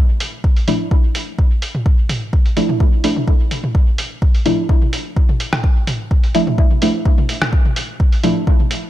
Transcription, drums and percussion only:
0.20 open hi-hat
0.44 kick
0.57 open hi-hat
0.68 open hi-hat, mid tom
0.91 kick
1.15 open hi-hat
1.39 kick
1.62 open hi-hat
1.75 mid tom
1.86 kick
2.09 open hi-hat, mid tom
2.33 kick
2.46 open hi-hat
2.57 open hi-hat
2.69 mid tom
2.80 kick
3.04 open hi-hat
3.16 high tom
3.28 kick
3.51 open hi-hat, high tom
3.64 mid tom
3.75 kick
3.98 open hi-hat
4.22 kick
4.35 open hi-hat
4.46 open hi-hat, mid tom
4.69 kick
4.82 high tom
4.93 open hi-hat
5.16 kick
5.29 high tom
5.40 open hi-hat
5.53 cross-stick, mid tom
5.64 kick
5.87 open hi-hat, mid tom
6.11 kick
6.24 open hi-hat
6.35 open hi-hat
6.47 mid tom
6.58 kick
6.71 high tom
6.82 open hi-hat
7.05 kick
7.18 high tom
7.29 open hi-hat
7.42 cross-stick, mid tom
7.53 kick
7.65 high tom
7.76 open hi-hat
8.00 kick
8.12 open hi-hat
8.23 open hi-hat, mid tom
8.47 kick
8.60 high tom
8.71 open hi-hat

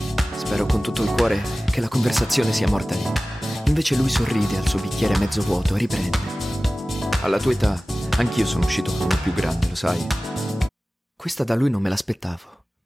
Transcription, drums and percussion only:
0.08 closed hi-hat, shaker
0.19 kick, clap, closed hi-hat, shaker
0.34 shaker
0.46 open hi-hat, shaker
0.58 closed hi-hat, shaker
0.70 kick, closed hi-hat, shaker
0.83 shaker
0.95 open hi-hat, shaker
1.08 closed hi-hat, shaker
1.19 kick, clap, closed hi-hat, shaker
1.45 open hi-hat, shaker
1.56 closed hi-hat, shaker
1.68 kick, closed hi-hat, shaker
1.82 shaker
1.94 open hi-hat, shaker
2.07 closed hi-hat, shaker
2.17 kick, clap, closed hi-hat, shaker
2.31 shaker
2.43 open hi-hat, shaker
2.55 closed hi-hat, shaker
2.67 kick, closed hi-hat, shaker
2.81 shaker
2.92 open hi-hat, shaker
3.05 closed hi-hat, shaker
3.16 kick, clap, closed hi-hat, shaker
3.42 open hi-hat, shaker
3.55 closed hi-hat, shaker
3.67 kick, closed hi-hat, shaker
3.80 shaker
3.92 open hi-hat, shaker
4.04 closed hi-hat, shaker
4.16 kick, clap, closed hi-hat, shaker
4.29 closed hi-hat, shaker
4.41 open hi-hat, shaker
4.54 closed hi-hat, shaker
4.66 kick, closed hi-hat, shaker
4.78 clap, closed hi-hat, shaker
4.91 open hi-hat, shaker
5.04 closed hi-hat, shaker
5.15 kick, clap, closed hi-hat, shaker
5.40 open hi-hat, shaker
5.54 closed hi-hat, shaker
5.65 kick, closed hi-hat, shaker
5.79 shaker
5.90 open hi-hat, shaker
6.03 closed hi-hat, shaker
6.14 kick, clap, closed hi-hat, shaker
6.29 shaker
6.40 open hi-hat, shaker
6.52 closed hi-hat, shaker
6.64 kick, closed hi-hat, shaker
6.78 shaker
6.89 open hi-hat, shaker
7.02 closed hi-hat, shaker
7.13 kick, clap, closed hi-hat, shaker
7.39 open hi-hat, shaker
7.52 closed hi-hat, shaker
7.64 kick, closed hi-hat, shaker
7.76 shaker
7.89 open hi-hat, shaker
8.01 closed hi-hat, shaker
8.13 kick, clap, closed hi-hat, shaker
8.26 shaker
8.38 open hi-hat, shaker
8.50 closed hi-hat, shaker
8.63 kick, closed hi-hat, shaker
8.76 shaker
8.88 open hi-hat, shaker
9.00 closed hi-hat, shaker
9.11 kick, clap, closed hi-hat, shaker
9.38 open hi-hat, shaker
9.50 closed hi-hat, shaker
9.62 kick, closed hi-hat, shaker
9.75 shaker
9.87 open hi-hat, shaker
9.99 closed hi-hat, shaker
10.11 kick, clap, closed hi-hat, shaker
10.24 shaker
10.36 open hi-hat, shaker
10.48 closed hi-hat, shaker
10.61 kick, closed hi-hat, shaker

